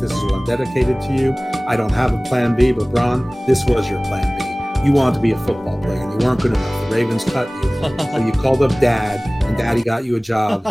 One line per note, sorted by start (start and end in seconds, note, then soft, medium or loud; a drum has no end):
0.00 0.54 B1 medium
0.00 0.80 G3 medium
0.00 0.44 B3 medium
0.00 0.84 C4 medium
0.00 0.82 D4 medium
0.00 0.84 E4 medium
0.00 0.83 D5 medium
0.09 0.43 B3 medium
0.09 0.43 E4 medium
0.09 0.44 G4 medium
0.09 0.44 D5 medium
0.09 0.50 C6 loud
0.09 cross-stick medium
0.09 closed hi-hat medium
0.09 high conga medium
0.29 kick medium
0.29 closed hi-hat soft
0.46 0.86 A5 medium
0.46 muted clean electric guitar stroke soft
0.46 closed hi-hat medium
0.65 muted clean electric guitar stroke soft
0.65 closed hi-hat soft
0.65 high conga medium
0.80 1.28 G1 loud
0.80 1.53 F#3 medium
0.80 1.51 G3 loud
0.80 1.00 B3 medium
0.80 1.52 B3 medium
0.80 1.52 D4 medium
0.80 1.01 F#4 medium
0.80 1.00 A4 medium
0.80 1.53 A4 medium
0.80 1.01 D5 medium
0.80 kick loud
0.80 closed hi-hat medium
0.80 muted conga soft
0.85 1.21 G5 medium
1.17 1.90 F#5 loud
1.17 muted clean electric guitar stroke soft
1.17 closed hi-hat medium
1.17 muted conga soft
1.36 1.50 B3 soft
1.36 1.50 F#4 soft
1.36 1.49 A4 soft
1.36 1.49 E5 medium
1.36 closed hi-hat soft
1.53 muted clean electric guitar stroke soft
1.53 cross-stick medium
1.53 closed hi-hat medium
1.53 high conga medium
1.71 1.86 B3 medium
1.71 1.87 F#4 medium
1.71 1.87 A4 medium
1.71 1.88 D5 medium
1.71 muted fingered electric bass stroke soft
1.71 closed hi-hat soft
1.87 2.20 A1 medium
1.87 2.36 G3 medium
1.87 2.36 B3 medium
1.87 2.37 D4 medium
1.87 2.37 F#4 medium
1.87 2.38 B4 medium
1.87 2.93 F#5 medium
1.87 muted clean electric guitar stroke soft
1.87 kick medium
1.87 open hi-hat soft
1.87 low conga medium
2.08 muted clean electric guitar stroke soft
2.08 kick medium
2.08 closed hi-hat soft
2.08 low conga medium
2.23 muted clean electric guitar stroke soft
2.23 closed hi-hat loud
2.23 muted conga soft
2.43 2.59 B3 medium
2.43 2.59 F#4 medium
2.43 2.60 A4 medium
2.43 2.59 D5 medium
2.43 cross-stick soft
2.59 3.30 G3 medium
2.59 3.31 B3 medium
2.59 3.31 D4 medium
2.59 3.32 F#4 medium
2.59 3.32 B4 medium
2.59 muted clean electric guitar stroke soft
2.59 muted fingered electric bass stroke soft
2.59 kick medium
2.59 closed hi-hat medium
2.59 muted conga soft
2.79 2.94 F#1 medium
2.79 muted clean electric guitar stroke soft
2.79 closed hi-hat soft
2.95 3.27 A1 medium
2.95 3.29 B3 medium
2.95 3.30 F#4 medium
2.95 3.30 A4 medium
2.95 3.30 D5 medium
2.95 cross-stick loud
2.95 closed hi-hat medium
2.95 high conga medium
3.15 closed hi-hat soft
3.27 3.35 A5 medium
3.32 5.84 G5 loud
3.32 muted clean electric guitar stroke soft
3.32 open hi-hat soft
3.50 3.66 F#1 medium
3.50 muted clean electric guitar stroke soft
3.50 closed hi-hat soft
3.50 high conga medium
3.66 4.15 G1 medium
3.66 4.39 F#3 medium
3.66 4.38 G3 medium
3.66 4.38 B3 medium
3.66 3.87 B3 medium
3.66 4.39 D4 medium
3.66 3.87 F#4 medium
3.66 3.76 G4 medium
3.66 3.87 A4 medium
3.66 3.87 D5 medium
3.66 kick loud
3.66 closed hi-hat medium
3.66 muted conga soft
3.76 4.43 A4 loud
4.04 muted clean electric guitar stroke soft
4.04 closed hi-hat medium
4.04 muted conga soft
4.23 4.37 B3 soft
4.23 4.36 F#4 soft
4.23 4.36 A4 medium
4.23 4.36 E5 medium
4.23 kick medium
4.23 closed hi-hat soft
4.40 muted clean electric guitar stroke soft
4.40 cross-stick loud
4.40 closed hi-hat medium
4.40 high conga medium
4.59 4.75 B3 medium
4.59 4.75 F#4 medium
4.59 4.75 A4 medium
4.59 4.75 D5 medium
4.59 muted fingered electric bass stroke soft
4.74 5.06 F#1 medium
4.74 5.24 F#3 medium
4.74 5.23 G3 medium
4.74 5.23 B3 medium
4.74 5.23 D4 medium
4.74 5.24 A4 medium
4.74 muted clean electric guitar stroke soft
4.74 kick medium
4.74 closed hi-hat medium
4.96 muted clean electric guitar stroke soft
4.96 cross-stick soft
4.96 closed hi-hat soft
5.11 5.42 A1 medium
5.11 muted clean electric guitar stroke soft
5.11 muted conga soft
5.31 5.47 B3 medium
5.31 5.47 F#4 medium
5.31 5.47 A4 medium
5.31 5.47 D5 medium
5.46 6.18 F#3 medium
5.46 6.17 G3 medium
5.46 6.18 B3 medium
5.46 6.18 D4 medium
5.46 6.19 B4 medium
5.46 5.65 B5 medium
5.46 muted clean electric guitar stroke soft
5.46 muted conga medium
5.46 low conga medium
5.66 5.81 G1 medium
5.66 5.82 A5 medium
5.66 muted clean electric guitar stroke soft
5.82 6.00 B1 medium
5.82 6.16 B3 medium
5.82 6.17 F#4 medium
5.82 6.17 A4 medium
5.82 6.17 D5 medium
5.82 6.01 B5 medium
5.82 high conga medium
6.02 6.17 G5 medium
6.18 6.40 A1 medium
6.18 6.52 E5 medium
6.18 muted clean electric guitar stroke soft
6.18 snare medium
6.38 6.53 G1 medium
6.38 muted clean electric guitar stroke soft
6.38 snare medium
6.38 high conga medium
6.52 6.85 G1 medium
6.52 7.36 G3 loud
6.52 7.37 B3 loud
6.52 6.74 B3 medium
6.52 7.37 D4 loud
6.52 7.38 F#4 loud
6.52 6.74 F#4 medium
6.52 7.38 A4 loud
6.52 7.96 B4 medium
6.52 7.96 B5 medium
6.52 kick loud
6.52 crash medium
6.52 muted conga soft
6.56 6.74 A4 medium
6.56 6.74 D5 medium
6.74 closed hi-hat soft
6.90 muted clean electric guitar stroke soft
6.90 closed hi-hat medium
6.90 muted conga soft
7.10 7.23 B3 soft
7.10 7.23 F#4 soft
7.10 7.23 A4 soft
7.10 7.22 E5 medium
7.10 closed hi-hat medium
7.27 7.85 B4 medium
7.27 muted clean electric guitar stroke soft
7.27 snare loud
7.27 closed hi-hat loud
7.27 high conga medium
7.45 7.62 B3 medium
7.45 7.62 F#4 medium
7.45 7.62 A4 medium
7.45 7.62 D5 medium
7.45 closed hi-hat soft
7.63 7.93 F#1 medium
7.63 muted clean electric guitar stroke soft
7.63 kick medium
7.63 closed hi-hat medium
7.63 low conga medium
7.79 8.16 G3 medium
7.79 8.16 B3 medium
7.79 8.17 D4 medium
7.79 8.17 F#4 medium
7.79 8.18 A4 medium
7.79 muted clean electric guitar stroke soft
7.79 low conga medium
7.84 8.01 D5 medium
7.84 closed hi-hat soft
7.98 9.39 A4 medium
7.98 8.35 F#5 medium
7.98 9.39 A5 medium
7.98 muted clean electric guitar stroke soft
7.98 closed hi-hat loud
7.98 muted conga soft
8.18 8.33 B3 medium
8.18 8.34 F#4 medium
8.18 8.34 A4 medium
8.18 8.34 D5 medium
8.18 muted fingered electric bass stroke soft
8.18 closed hi-hat soft
8.33 8.71 G1 medium
8.33 9.04 G3 medium
8.33 9.04 B3 medium
8.33 9.05 D4 medium
8.33 9.05 F#4 medium
8.33 9.05 A4 medium
8.33 kick medium
8.33 closed hi-hat medium
8.33 muted conga soft
8.54 muted clean electric guitar stroke soft
8.54 closed hi-hat medium
8.69 9.01 B1 medium
8.69 8.84 A#3 medium
8.69 8.85 F4 medium
8.69 8.85 G#4 medium
8.69 8.85 C#5 medium
8.69 9.28 F#5 medium
8.69 snare medium
8.69 closed hi-hat medium
8.69 high conga medium
8.84 9.03 B3 medium
8.84 9.04 F#4 medium
8.84 9.04 A4 medium
8.84 9.04 D5 medium
8.89 closed hi-hat soft
9.05 muted clean electric guitar stroke soft
9.05 open hi-hat medium
9.25 9.39 B1 medium
9.25 9.42 A5 loud
9.25 muted clean electric guitar stroke soft
9.25 closed hi-hat soft
9.25 high conga medium
9.40 9.72 C2 loud
9.40 9.83 G3 medium
9.40 9.60 B3 medium
9.40 9.83 C4 medium
9.40 9.83 D4 medium
9.40 9.60 E4 medium
9.40 9.83 E4 medium
9.40 9.60 G4 medium
9.40 9.83 B4 medium
9.40 9.83 B4 loud
9.40 9.61 D5 medium
9.40 9.75 E5 medium
9.40 9.83 B5 medium
9.40 kick loud
9.40 closed hi-hat medium
9.40 muted conga soft
9.77 muted clean electric guitar stroke soft
9.77 closed hi-hat medium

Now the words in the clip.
This is what I'm dedicated to you. I don't have a plan B, but Bron, this was your plan B. You wanted to be a football player and you weren't good enough. The Ravens cut you, so you called up Dad, and Daddy got you a job